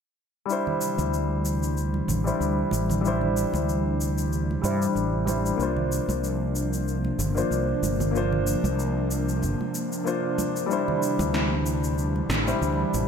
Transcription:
0.46 E3 G3 D4
0.50 C3 D4 E4 C5, shaker
0.67 low conga
0.81 shaker
0.98 D2, high conga, shaker
1.14 shaker
1.45 shaker
1.63 shaker
1.77 shaker
1.94 high conga
2.08 A1, low conga, shaker
2.24 G3 D4 E4 C5, shaker
2.40 D2, shaker
2.71 A1, high conga, shaker
2.90 low conga, shaker
3.01 G3 D4
3.05 E4 C5, shaker
3.21 low conga
3.37 shaker
3.54 D2, high conga, shaker
3.69 shaker
4.01 shaker
4.18 shaker
4.33 shaker
4.51 high conga
4.62 G2 G3 D4 E4 C5, shaker
4.82 shaker
4.95 A1, shaker
5.25 G3 D4 E4 C5, high conga, shaker
5.46 shaker
5.56 C2 F3 A#3 D4
5.60 F4 C5, shaker
5.77 low conga
5.92 shaker
6.08 C2, high conga, shaker
6.24 shaker
6.56 shaker
6.73 shaker
6.88 shaker
7.05 high conga
7.19 G1, low conga, shaker
7.34 A#3 D4 F4 C5, shaker
7.51 C2, shaker
7.83 G1, high conga, shaker
8.00 low conga, shaker
8.11 A#3 D4
8.15 F4 C5, shaker
8.32 low conga
8.47 shaker
8.64 C2, high conga, shaker
8.79 shaker
9.11 shaker
9.29 shaker
9.42 G1, shaker
9.61 high conga
9.75 shaker
9.92 shaker
10.04 A#3 D4 F4 C5, shaker
10.38 high conga, shaker
10.57 shaker
10.66 G3 D4
10.70 E3 G3 E4 C5, shaker
10.88 low conga
11.03 shaker
11.19 D2, high conga, shaker
11.34 snare, shaker
11.66 shaker
11.84 shaker
11.98 shaker
12.16 high conga
12.29 A1, snare, low conga, shaker
12.45 G3 D4 E4 C5, shaker
12.61 D2, shaker
12.94 A1, high conga, shaker

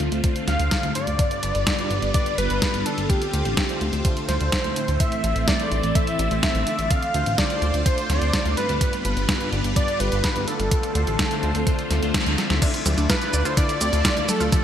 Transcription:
Already playing: D3 A3 C4 D4 F4 C5
0.00 D2, closed hi-hat
0.12 D2, closed hi-hat
0.24 D3 A3 D4 F4 C5, kick, closed hi-hat
0.36 closed hi-hat
0.48 D2 F5, snare, closed hi-hat
0.59 D2 D3 A3 D4 F4 C5, closed hi-hat
0.71 kick, snare, closed hi-hat
0.83 D2, closed hi-hat
0.95 G2 G3 D4 F4 D5, closed hi-hat
1.07 D2, closed hi-hat
1.19 G3 B3 F4, kick, closed hi-hat
1.31 closed hi-hat
1.43 G1 G2 G3 D4 F4 B4, closed hi-hat
1.55 G1, closed hi-hat
1.67 kick, snare, closed hi-hat
1.79 G2 G3 D4 F4 B4, closed hi-hat
1.91 G1, closed hi-hat
2.02 G1, closed hi-hat
2.14 G2 G3 D4 F4 B4 D5, kick, closed hi-hat
2.26 closed hi-hat
2.38 G1 B4, closed hi-hat
2.50 G1 G2 G3 D4 F4 B4, closed hi-hat
2.62 kick, snare, closed hi-hat
2.74 G1, closed hi-hat
2.86 D3 A3 D4 F4 A4 D5, closed hi-hat
2.98 G1, closed hi-hat
3.10 A3 C4 G4, kick, closed hi-hat
3.22 closed hi-hat
3.33 D2 D3 A3 D4 F4 C5, closed hi-hat
3.45 A1, closed hi-hat
3.57 kick, snare, closed hi-hat
3.69 D3 A3 D4 F4 C5, closed hi-hat
3.81 D2, closed hi-hat
3.93 D2, closed hi-hat
4.05 D3 A3 D4 F4 C5, kick, closed hi-hat
4.17 closed hi-hat
4.28 D2 C5, snare, closed hi-hat
4.40 D2 D3 A3 D4 F4 C5, closed hi-hat
4.52 kick, snare, closed hi-hat
4.64 D2, closed hi-hat
4.76 A2 A3 C4 E4 C5, closed hi-hat
4.88 D2, closed hi-hat
5.00 E3 A4 E5, kick, closed hi-hat
5.12 closed hi-hat
5.24 A1 A2 A3 C4 E4 C5, closed hi-hat
5.36 A1, closed hi-hat
5.48 D5, kick, snare, closed hi-hat
5.60 A2 A3 C4 E4 C5, closed hi-hat
5.72 A1, closed hi-hat
5.83 A1, closed hi-hat
5.95 A2 A3 C4 E4 C5 E5, kick, closed hi-hat
6.07 closed hi-hat
6.19 A1, closed hi-hat
6.31 A1 A2 A3 C4 E4 C5, closed hi-hat
6.43 E5, kick, snare, closed hi-hat
6.55 A1, closed hi-hat
6.67 D3 A3 D4 F4 D5, closed hi-hat
6.79 A1, closed hi-hat
6.91 D3 F4 F5, kick, closed hi-hat
7.02 closed hi-hat
7.14 D2 D3 A3 D4 F4 C5, closed hi-hat
7.26 A1, closed hi-hat
7.38 D5, kick, snare, closed hi-hat
7.50 D3 A3 D4 F4 C5, closed hi-hat
7.62 D2, closed hi-hat
7.74 D2, closed hi-hat
7.86 D3 A3 D4 F4 C5, kick, closed hi-hat
7.98 closed hi-hat
8.10 D2 D5, snare, closed hi-hat
8.22 D2 D3 A3 D4 F4 C5, closed hi-hat
8.33 kick, snare, closed hi-hat
8.45 D2, closed hi-hat
8.57 G2 G3 D4 F4 B4 D5, closed hi-hat
8.69 D2, closed hi-hat
8.81 G3 B3 F4, kick, closed hi-hat
8.93 closed hi-hat
9.05 G1 G2 G3 D4 F4 B4, closed hi-hat
9.17 G1, closed hi-hat
9.29 kick, snare, closed hi-hat
9.41 G2 G3 D4 F4 B4, closed hi-hat
9.53 G1, closed hi-hat
9.64 G1, closed hi-hat
9.76 G2 G3 D4 F4 B4 D5, kick, closed hi-hat
9.88 closed hi-hat
10.00 G1 B4, closed hi-hat
10.12 G1 G2 G3 D4 F4 B4, closed hi-hat
10.24 kick, snare, closed hi-hat
10.36 G1, closed hi-hat
10.47 D3 A3 D4 F4 A4 D5, closed hi-hat
10.60 G1, closed hi-hat
10.71 A3 C4 F4, kick, closed hi-hat
10.83 closed hi-hat
10.95 D2 D3 A3 D4 F4 C5, closed hi-hat
11.07 A1, closed hi-hat
11.19 kick, snare, closed hi-hat
11.31 D3 A3 D4 F4 C5, closed hi-hat
11.43 D2, closed hi-hat
11.55 D2, closed hi-hat
11.67 D3 A3 D4 F4 C5, kick, closed hi-hat
11.79 closed hi-hat
11.91 D2, snare, closed hi-hat
12.02 D2 D3 A3 D4 F4 C5, closed hi-hat
12.14 kick, snare, closed hi-hat
12.26 D2, closed hi-hat
12.38 D3 A3 E4 F4 E5, snare, closed hi-hat
12.50 D2, snare, closed hi-hat
12.62 A3 D4, kick, closed hi-hat, crash, cabasa
12.74 closed hi-hat, cabasa
12.86 D2 D3 A3 C4 E4 F4 D5, closed hi-hat, high tom, cabasa
12.98 D2 D4, closed hi-hat, cabasa
13.10 F4 B4, kick, snare, closed hi-hat, cabasa
13.21 D3 A3 E4 F4 D5, closed hi-hat, cabasa
13.33 D2 D5, closed hi-hat, cabasa
13.45 D2 F4 C5, closed hi-hat, cabasa
13.57 D3 A3 D4 E4 F4 D5, kick, closed hi-hat, cabasa
13.69 closed hi-hat, cabasa
13.81 D2 C4, closed hi-hat, cabasa
13.93 D2 D3 A3 D4 E4 F4 D5, closed hi-hat, cabasa
14.05 F4, kick, snare, closed hi-hat, cabasa
14.17 D2, closed hi-hat, cabasa
14.28 A3 F4 G4 A4 D5, closed hi-hat, high tom, cabasa
14.40 D2 F4, closed hi-hat, cabasa
14.52 F3 C4 G4, kick, closed hi-hat, cabasa

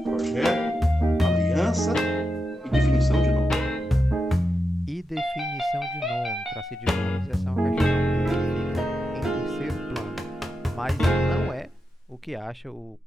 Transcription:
Already playing: G5
0.05 A#3 D#4 G4, cajon slap
0.43 E3 A#3 D#4 G4 F5, cajon slap
0.82 D#2, cajon bass
1.01 A#3 D#4 G4
1.20 F2 D#5, cajon bass
1.58 cajon slap
1.77 A3 D#4 G#4
1.95 D#3 A3 C4 G#4 C5, cajon slap
2.35 cajon slap
2.72 C2 A3 D#4 F4 D#5, cajon slap
3.11 A3 D#4 G#4 D#5, cajon slap
3.50 D#3 A3 C4 G#4 C5, cajon slap
3.91 C2, cajon bass
4.11 A3 D#4 G#4
4.31 F2, cajon bass
5.17 F5
5.39 G5
5.60 F5
5.82 G5
6.02 F5
6.25 G5
6.46 F#5
6.87 F#2 E3 A#3 C#4 G#4, cajon bass, cajon slap
7.33 F#2, cajon bass
7.56 A#3 E4 G#4
7.77 F1 D#3 A3 D#4, cajon bass
7.81 A3 C4 G#4 C5
7.86 G#4
8.25 E4, cajon bass
8.30 F4
8.75 D#4, cajon bass
9.22 G#3 F4, cajon bass
9.70 cajon bass
9.96 cajon slap
10.18 cajon slap
10.42 cajon slap
10.65 cajon bass
10.89 cajon bass
10.99 F1 D#3 A3, cajon bass
11.03 G#3 C4 D#4 F4 G#4 C5, cajon slap
11.08 G#4

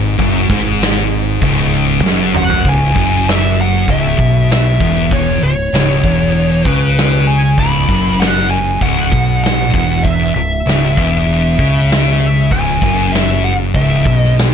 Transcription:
Already playing: G#1 G#2
0.18 F#1 F#2, kick, open hi-hat
0.49 G#1 G#2, kick, open hi-hat
0.80 snare, open hi-hat
1.11 open hi-hat
1.41 C#1 C#2, kick, open hi-hat
1.73 open hi-hat
2.03 F#1 F#2, snare
2.34 F#5, mid tom
2.50 floor tom
2.64 C#1 C#2, kick, open hi-hat
2.69 G#5
2.94 F#1 F#2, kick
3.26 E5, snare, open hi-hat
3.61 F#5
3.88 C#1 C#2 E5, kick, open hi-hat
4.18 B1 B2, kick
4.49 E5, snare, open hi-hat
4.80 E1 E2, kick
5.11 C#5, kick, open hi-hat
5.42 C#1 C#2 C#5
5.72 C#1 C#2, snare, open hi-hat
6.04 E1 E2, kick
6.34 open hi-hat
6.65 C#2 C#3 B4, kick
6.96 snare, open hi-hat
7.27 G#5
7.58 C#1 C#2 B5, kick, open hi-hat
7.89 F#1 F#2, kick
8.19 F#5, snare, open hi-hat
8.50 G#5
8.81 C#1 C#2 F#5, kick, open hi-hat
9.12 B1 B2, kick
9.43 F#5, snare, open hi-hat
9.74 E1 E2, kick
10.03 E5, kick, open hi-hat
10.34 C#1 C#2 E5
10.66 C#1 C#2, snare, open hi-hat
10.97 E1 E2, kick
11.28 open hi-hat
11.59 C#2 C#3, kick
11.90 snare, open hi-hat
12.20 E5
12.51 C#1 C#2 G#5, kick, open hi-hat
12.82 F#1 F#2, kick
13.13 E5, snare, open hi-hat
13.44 F#5
13.75 C#1 C#2 E5, kick, open hi-hat
14.05 B1 B2, kick
14.16 D#5
14.24 snare
14.37 snare, open hi-hat

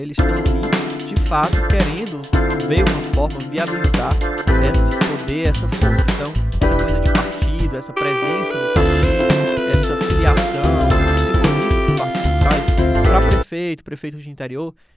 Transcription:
0.18 D3 C4 D4 E4 F4 A4 C5, kick, closed hi-hat
0.36 closed hi-hat
0.46 kick, closed hi-hat
0.63 D4 F4 A4 C5, closed hi-hat
0.73 snare, clap, closed hi-hat
0.90 closed hi-hat
1.00 closed hi-hat
1.16 kick, closed hi-hat
1.26 closed hi-hat
1.43 snare, closed hi-hat
1.53 D4 F4 A4 C5, kick, closed hi-hat
1.70 kick, closed hi-hat
1.80 snare, clap, closed hi-hat
1.97 closed hi-hat
2.07 closed hi-hat
2.24 closed hi-hat
2.33 D3 C4 D4 E4 F4 A4 C5, kick, closed hi-hat
2.50 closed hi-hat
2.60 closed hi-hat
2.77 D4 F4 A4 C5, kick, closed hi-hat
2.87 snare, clap, closed hi-hat
3.04 closed hi-hat
3.13 kick, closed hi-hat
3.30 closed hi-hat
3.40 closed hi-hat
3.58 snare, closed hi-hat
3.67 D4 F4 A4 C5, closed hi-hat
3.84 kick, closed hi-hat
3.94 snare, clap, closed hi-hat
4.11 kick, closed hi-hat
4.21 D4 F4 A4 C5, closed hi-hat
4.38 closed hi-hat
4.47 A1 C4 E4 G4 A4 B4, kick, closed hi-hat
4.65 closed hi-hat
4.74 A1, kick, closed hi-hat
4.91 C4 G4 A4 B4, closed hi-hat
5.01 snare, clap, closed hi-hat
5.19 closed hi-hat
5.28 muted fingered electric bass stroke, closed hi-hat
5.45 C2, kick, closed hi-hat
5.54 A1, closed hi-hat
5.72 snare, closed hi-hat
5.81 A2 C4 G4 A4 B4, kick, closed hi-hat
5.99 kick, closed hi-hat
6.08 snare, clap, closed hi-hat
6.25 closed hi-hat
6.35 A1, closed hi-hat
6.52 F1, closed hi-hat
6.61 E1 D4 E4 G4 B4, kick, closed hi-hat
6.79 closed hi-hat
6.88 E1, closed hi-hat
7.06 D4 E4 G4 B4, kick, closed hi-hat
7.15 snare, clap, closed hi-hat
7.32 closed hi-hat
7.42 muted fingered electric bass stroke, kick, closed hi-hat
7.59 G1, closed hi-hat
7.97 G4
8.22 D4 E4 G4 A4
8.29 B4
8.51 B4
8.75 D2 C4 D4 E4 F4 A4 C5, kick, closed hi-hat, crash
8.93 closed hi-hat
9.03 C5, kick, closed hi-hat
9.19 C4 E4 F4 A4, closed hi-hat
9.30 D3, snare, clap, closed hi-hat
9.47 closed hi-hat
9.57 B4, muted fingered electric bass stroke, closed hi-hat
9.74 D3, kick, closed hi-hat
9.83 A4, closed hi-hat
10.01 snare, closed hi-hat
10.10 D2, kick, closed hi-hat
10.27 D4 F4 A4 C5, kick, closed hi-hat
10.37 F4, snare, clap, closed hi-hat
10.54 closed hi-hat
10.63 D2 C4 E4 F4 G4, closed hi-hat
10.81 C2, closed hi-hat
10.90 D2 C4 D4 E4 F4 A4 C5, kick, closed hi-hat
11.08 closed hi-hat
11.17 closed hi-hat
11.34 C4 E4 F4 A4, kick, closed hi-hat
11.44 D3 G4, snare, clap, closed hi-hat
11.62 closed hi-hat
11.71 muted fingered electric bass stroke, kick, closed hi-hat
11.88 D3, closed hi-hat
11.97 F4, closed hi-hat
12.15 snare, closed hi-hat
12.24 D2, closed hi-hat
12.41 D4 F4 A4 C5, kick, closed hi-hat
12.51 F4, snare, clap, closed hi-hat
12.68 kick, closed hi-hat
12.77 D2 C4 E4 F4 C5, closed hi-hat
12.95 G1 D4 F4 A4 C5, closed hi-hat
13.04 A1 C4 E4 G4 A4 B4, kick, closed hi-hat
13.22 closed hi-hat
13.31 kick, closed hi-hat

